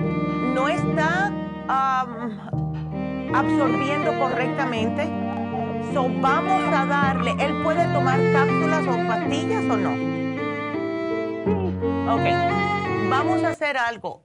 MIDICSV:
0, 0, Header, 1, 3, 480
1, 0, Start_track
1, 0, Tempo, 832178
1, 31, Time_signature, 3, 2, 24, 8
1, 991, Tempo, 783290
1, 1951, Tempo, 745342
1, 6271, Tempo, 722022
1, 8629, End_track
2, 0, Start_track
2, 0, Title_t, "Cello"
2, 0, Program_c, 0, 42
2, 43, Note_on_c, 0, 62, 44
2, 530, Note_on_c, 0, 63, 37
2, 539, Note_off_c, 0, 62, 0
2, 1000, Note_off_c, 0, 63, 0
2, 1731, Note_on_c, 0, 60, 47
2, 1949, Note_on_c, 0, 63, 52
2, 1959, Note_off_c, 0, 60, 0
2, 2200, Note_on_c, 0, 67, 49
2, 2210, Note_off_c, 0, 63, 0
2, 2429, Note_on_c, 0, 65, 49
2, 2439, Note_off_c, 0, 67, 0
2, 2673, Note_on_c, 0, 63, 49
2, 2683, Note_off_c, 0, 65, 0
2, 2909, Note_off_c, 0, 63, 0
2, 2913, Note_on_c, 0, 58, 50
2, 3633, Note_on_c, 0, 60, 47
2, 3643, Note_off_c, 0, 58, 0
2, 3877, Note_on_c, 0, 62, 45
2, 3886, Note_off_c, 0, 60, 0
2, 4363, Note_off_c, 0, 62, 0
2, 4592, Note_on_c, 0, 62, 53
2, 4827, Note_on_c, 0, 65, 60
2, 4837, Note_off_c, 0, 62, 0
2, 5070, Note_on_c, 0, 69, 59
2, 5079, Note_off_c, 0, 65, 0
2, 5301, Note_on_c, 0, 67, 51
2, 5311, Note_off_c, 0, 69, 0
2, 5547, Note_on_c, 0, 65, 56
2, 5556, Note_off_c, 0, 67, 0
2, 5791, Note_on_c, 0, 60, 64
2, 5801, Note_off_c, 0, 65, 0
2, 6520, Note_on_c, 0, 62, 53
2, 6530, Note_off_c, 0, 60, 0
2, 6763, Note_on_c, 0, 64, 51
2, 6773, Note_off_c, 0, 62, 0
2, 7243, Note_off_c, 0, 64, 0
2, 7482, Note_on_c, 0, 61, 63
2, 7718, Note_on_c, 0, 65, 74
2, 7728, Note_off_c, 0, 61, 0
2, 7941, Note_on_c, 0, 68, 62
2, 7951, Note_off_c, 0, 65, 0
2, 8169, Note_on_c, 0, 66, 55
2, 8179, Note_off_c, 0, 68, 0
2, 8408, Note_on_c, 0, 64, 61
2, 8418, Note_off_c, 0, 66, 0
2, 8629, Note_off_c, 0, 64, 0
2, 8629, End_track
3, 0, Start_track
3, 0, Title_t, "Grand piano"
3, 0, Program_c, 1, 0
3, 0, Control_c, 1, 64, 127
3, 0, Note_on_c, 1, 39, 28
3, 0, Note_on_c, 1, 53, 25
3, 0, Note_on_c, 1, 55, 27
3, 13, Note_on_c, 1, 58, 24
3, 25, Note_on_c, 1, 63, 25
3, 41, Control_c, 1, 64, 0
3, 152, Control_c, 1, 64, 127
3, 441, Note_off_c, 1, 39, 0
3, 450, Note_on_c, 1, 39, 28
3, 453, Note_off_c, 1, 53, 0
3, 462, Note_on_c, 1, 53, 24
3, 468, Note_off_c, 1, 55, 0
3, 476, Note_on_c, 1, 55, 25
3, 480, Note_off_c, 1, 58, 0
3, 488, Note_on_c, 1, 58, 23
3, 495, Note_off_c, 1, 63, 0
3, 504, Note_on_c, 1, 63, 23
3, 1427, Note_off_c, 1, 39, 0
3, 1433, Note_off_c, 1, 53, 0
3, 1441, Note_off_c, 1, 55, 0
3, 1448, Note_off_c, 1, 58, 0
3, 1456, Note_off_c, 1, 63, 0
3, 1488, Note_on_c, 1, 39, 41
3, 1497, Control_c, 1, 64, 0
3, 1606, Control_c, 1, 64, 127
3, 1728, Note_on_c, 1, 55, 32
3, 1955, Note_on_c, 1, 46, 30
3, 2101, Note_off_c, 1, 55, 0
3, 2197, Note_on_c, 1, 51, 31
3, 2338, Note_off_c, 1, 46, 0
3, 2439, Note_on_c, 1, 58, 31
3, 2578, Note_off_c, 1, 51, 0
3, 2677, Note_on_c, 1, 51, 34
3, 2819, Note_off_c, 1, 58, 0
3, 2888, Note_off_c, 1, 39, 0
3, 2904, Note_on_c, 1, 43, 42
3, 2915, Note_off_c, 1, 51, 0
3, 2924, Control_c, 1, 64, 0
3, 3027, Control_c, 1, 64, 127
3, 3143, Note_on_c, 1, 55, 35
3, 3387, Note_on_c, 1, 50, 32
3, 3533, Note_off_c, 1, 55, 0
3, 3631, Note_on_c, 1, 53, 31
3, 3779, Note_off_c, 1, 50, 0
3, 3871, Note_on_c, 1, 58, 34
3, 4024, Note_off_c, 1, 53, 0
3, 4122, Note_on_c, 1, 53, 34
3, 4264, Note_off_c, 1, 58, 0
3, 4335, Note_off_c, 1, 43, 0
3, 4360, Note_on_c, 1, 41, 43
3, 4363, Note_off_c, 1, 53, 0
3, 4374, Control_c, 1, 64, 0
3, 4482, Control_c, 1, 64, 127
3, 4602, Note_on_c, 1, 57, 32
3, 4839, Note_on_c, 1, 48, 36
3, 4977, Note_off_c, 1, 57, 0
3, 5072, Note_on_c, 1, 53, 31
3, 5217, Note_off_c, 1, 48, 0
3, 5310, Note_on_c, 1, 60, 39
3, 5456, Note_off_c, 1, 53, 0
3, 5559, Note_on_c, 1, 53, 35
3, 5694, Note_off_c, 1, 60, 0
3, 5762, Note_off_c, 1, 41, 0
3, 5794, Note_off_c, 1, 53, 0
3, 5796, Note_on_c, 1, 45, 46
3, 5802, Control_c, 1, 64, 0
3, 5919, Control_c, 1, 64, 127
3, 6036, Note_on_c, 1, 60, 38
3, 6288, Note_on_c, 1, 52, 35
3, 6422, Note_off_c, 1, 60, 0
3, 6530, Note_on_c, 1, 57, 35
3, 6670, Note_off_c, 1, 52, 0
3, 6769, Note_on_c, 1, 67, 36
3, 6910, Note_off_c, 1, 57, 0
3, 7008, Note_on_c, 1, 57, 39
3, 7150, Note_off_c, 1, 67, 0
3, 7218, Note_off_c, 1, 45, 0
3, 7245, Note_off_c, 1, 57, 0
3, 7247, Note_on_c, 1, 42, 54
3, 7253, Control_c, 1, 64, 0
3, 7359, Control_c, 1, 64, 127
3, 7482, Note_on_c, 1, 58, 44
3, 7715, Note_on_c, 1, 49, 43
3, 7859, Note_off_c, 1, 58, 0
3, 7952, Note_on_c, 1, 54, 34
3, 8094, Note_off_c, 1, 49, 0
3, 8166, Note_off_c, 1, 42, 0
3, 8181, Note_on_c, 1, 45, 49
3, 8190, Note_off_c, 1, 54, 0
3, 8199, Control_c, 1, 64, 0
3, 8286, Control_c, 1, 64, 127
3, 8427, Note_on_c, 1, 63, 41
3, 8629, Note_off_c, 1, 45, 0
3, 8629, Note_off_c, 1, 63, 0
3, 8629, End_track
0, 0, End_of_file